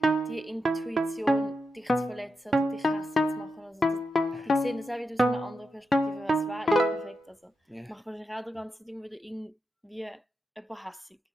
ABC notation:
X:1
M:5/4
L:1/8
Q:1/4=86
K:E
V:1 name="Synth pluck"
D2 E E C2 B,2 C D | D2 E E C2 B,2 C D | [EGBe]8- [EGBe]2 |]